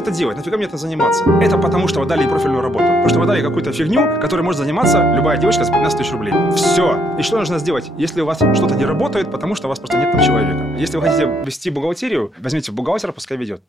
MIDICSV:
0, 0, Header, 1, 2, 480
1, 0, Start_track
1, 0, Key_signature, -3, "major"
1, 0, Tempo, 891530
1, 683, Time_signature, 4, 2, 24, 8
1, 6161, End_track
2, 0, Start_track
2, 0, Title_t, "Grand piano"
2, 0, Program_c, 0, 0
2, 0, Control_c, 0, 64, 127
2, 0, Note_on_c, 0, 48, 54
2, 0, Note_on_c, 0, 58, 53
2, 0, Note_on_c, 0, 60, 43
2, 0, Note_on_c, 0, 62, 49
2, 0, Note_on_c, 0, 63, 39
2, 0, Note_on_c, 0, 65, 52
2, 0, Note_on_c, 0, 68, 68
2, 0, Note_on_c, 0, 79, 72
2, 0, Note_on_c, 0, 80, 81
2, 175, Note_off_c, 0, 80, 0
2, 181, Note_off_c, 0, 68, 0
2, 535, Note_on_c, 0, 70, 81
2, 538, Note_on_c, 0, 82, 88
2, 679, Note_off_c, 0, 60, 0
2, 679, Note_on_c, 0, 41, 61
2, 680, Note_on_c, 0, 51, 55
2, 682, Note_off_c, 0, 48, 0
2, 684, Note_off_c, 0, 58, 0
2, 684, Note_off_c, 0, 63, 0
2, 685, Note_off_c, 0, 62, 0
2, 685, Note_on_c, 0, 56, 58
2, 687, Note_on_c, 0, 67, 75
2, 688, Note_off_c, 0, 65, 0
2, 690, Control_c, 0, 64, 0
2, 694, Note_off_c, 0, 79, 0
2, 779, Control_c, 0, 64, 127
2, 1142, Note_off_c, 0, 70, 0
2, 1166, Note_off_c, 0, 67, 0
2, 1171, Note_on_c, 0, 79, 89
2, 1174, Note_on_c, 0, 67, 63
2, 1184, Note_off_c, 0, 82, 0
2, 1244, Note_off_c, 0, 79, 0
2, 1246, Note_off_c, 0, 67, 0
2, 1499, Note_on_c, 0, 77, 94
2, 1502, Note_on_c, 0, 65, 76
2, 1636, Note_off_c, 0, 56, 0
2, 1636, Note_off_c, 0, 65, 0
2, 1639, Note_off_c, 0, 41, 0
2, 1640, Note_off_c, 0, 51, 0
2, 1640, Note_on_c, 0, 46, 53
2, 1644, Note_on_c, 0, 56, 49
2, 1644, Note_on_c, 0, 60, 49
2, 1644, Note_on_c, 0, 65, 60
2, 1647, Control_c, 0, 64, 0
2, 1752, Control_c, 0, 64, 127
2, 2103, Note_off_c, 0, 77, 0
2, 2134, Note_on_c, 0, 75, 83
2, 2139, Note_on_c, 0, 63, 69
2, 2585, Note_off_c, 0, 75, 0
2, 2587, Note_off_c, 0, 63, 0
2, 2598, Note_on_c, 0, 39, 57
2, 2599, Note_off_c, 0, 46, 0
2, 2601, Note_off_c, 0, 56, 0
2, 2601, Note_off_c, 0, 60, 0
2, 2601, Note_off_c, 0, 65, 0
2, 2605, Note_on_c, 0, 62, 52
2, 2605, Note_on_c, 0, 77, 92
2, 2606, Control_c, 0, 64, 0
2, 2606, Note_on_c, 0, 58, 55
2, 2609, Note_on_c, 0, 65, 62
2, 2706, Control_c, 0, 64, 127
2, 2900, Note_off_c, 0, 77, 0
2, 2920, Note_off_c, 0, 65, 0
2, 2925, Note_on_c, 0, 77, 79
2, 2928, Note_on_c, 0, 65, 56
2, 3071, Note_off_c, 0, 77, 0
2, 3073, Note_off_c, 0, 65, 0
2, 3085, Note_on_c, 0, 80, 89
2, 3092, Note_on_c, 0, 68, 67
2, 3384, Note_off_c, 0, 68, 0
2, 3397, Note_on_c, 0, 51, 46
2, 3402, Note_on_c, 0, 79, 87
2, 3409, Note_on_c, 0, 53, 43
2, 3411, Note_off_c, 0, 80, 0
2, 3414, Note_on_c, 0, 67, 61
2, 3416, Note_on_c, 0, 63, 47
2, 3556, Note_off_c, 0, 67, 0
2, 3565, Note_off_c, 0, 79, 0
2, 3570, Note_on_c, 0, 77, 85
2, 3581, Note_on_c, 0, 65, 64
2, 4508, Note_off_c, 0, 65, 0
2, 4518, Note_off_c, 0, 39, 0
2, 4518, Note_off_c, 0, 51, 0
2, 4521, Note_off_c, 0, 62, 0
2, 4522, Note_off_c, 0, 58, 0
2, 4523, Note_off_c, 0, 63, 0
2, 4524, Note_off_c, 0, 53, 0
2, 4524, Note_on_c, 0, 45, 60
2, 4526, Control_c, 0, 64, 0
2, 4527, Note_on_c, 0, 75, 76
2, 4530, Note_on_c, 0, 55, 50
2, 4532, Note_on_c, 0, 60, 55
2, 4532, Note_on_c, 0, 63, 62
2, 4553, Note_off_c, 0, 77, 0
2, 4635, Control_c, 0, 64, 127
2, 4981, Note_off_c, 0, 75, 0
2, 5331, Note_on_c, 0, 77, 89
2, 5341, Note_on_c, 0, 65, 69
2, 5364, Note_off_c, 0, 77, 0
2, 5373, Note_off_c, 0, 65, 0
2, 5456, Note_on_c, 0, 38, 48
2, 5473, Note_on_c, 0, 50, 48
2, 5482, Note_off_c, 0, 45, 0
2, 5483, Note_on_c, 0, 78, 97
2, 5485, Note_off_c, 0, 55, 0
2, 5485, Note_off_c, 0, 63, 0
2, 5485, Control_c, 0, 64, 0
2, 5486, Note_off_c, 0, 60, 0
2, 5496, Note_on_c, 0, 60, 45
2, 5496, Note_on_c, 0, 66, 76
2, 5505, Note_off_c, 0, 66, 0
2, 5513, Note_on_c, 0, 66, 54
2, 5566, Control_c, 0, 64, 127
2, 5929, Note_on_c, 0, 74, 59
2, 5940, Note_off_c, 0, 78, 0
2, 5956, Note_off_c, 0, 74, 0
2, 5956, Note_on_c, 0, 76, 85
2, 5972, Note_on_c, 0, 64, 65
2, 6161, Note_off_c, 0, 38, 0
2, 6161, Note_off_c, 0, 50, 0
2, 6161, Note_off_c, 0, 60, 0
2, 6161, Note_off_c, 0, 64, 0
2, 6161, Note_off_c, 0, 66, 0
2, 6161, Note_off_c, 0, 76, 0
2, 6161, End_track
0, 0, End_of_file